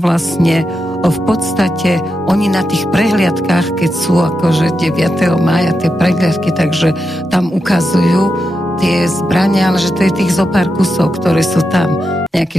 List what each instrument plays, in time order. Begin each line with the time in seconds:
0.14 tuba F#2, trombone C#3, euphonium C#4, flugelhorn F#4, cornet A#4
0.66 trombone A#2
1.13 trombone A#2, cornet F#4, flugelhorn A#4
1.62 trombone D#3
2.08 trombone C#3, euphonium D#4, cornet G#4, flugelhorn A#4
3.03 trombone B2, euphonium C#4
3.49 trombone A#2, cornet A#4
3.93 tuba F#2, trombone D#3, euphonium B3, flugelhorn G#4, cornet B4
4.42 flugelhorn F#4
4.86 trombone C#3, euphonium A#3, flugelhorn F#4, cornet C#5
5.36 trombone B2
5.80 trombone B2, euphonium G#3, cornet D#5
6.26 trombone C#3
6.70 trombone D#3, euphonium B3
7.61 tuba F2, trombone D3, euphonium A#3, flugelhorn G#4, cornet B4
8.50 trombone C#3, euphonium G#3, flugelhorn F4, cornet G#4
9.38 trombone D3, flugelhorn F4, cornet A#4
9.84 trombone D3
10.29 trombone C#3, flugelhorn G#4
10.71 trombone B2, cornet B4
11.14 tuba F#2, trombone A#2, euphonium A#3, flugelhorn F#4, cornet C#5
11.59 flugelhorn F#4
12.02 trombone C#3, euphonium A#3, cornet F5